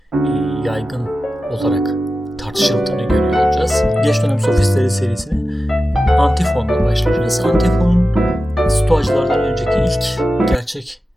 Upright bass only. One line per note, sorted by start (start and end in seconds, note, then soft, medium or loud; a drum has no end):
3.09 3.80 D2 medium
3.83 4.54 A2 medium
4.57 5.15 G2 medium
5.18 muted upright bass stroke soft
5.32 5.89 D2 medium
5.93 6.05 C2 medium
6.06 6.77 D2 medium
6.80 7.15 A1 medium
7.17 7.52 A#1 medium
7.54 8.25 A1 medium
8.28 8.63 D2 medium
8.66 9.01 G#1 medium
9.04 9.74 G1 medium
9.78 10.48 B1 medium
10.51 10.55 D2 medium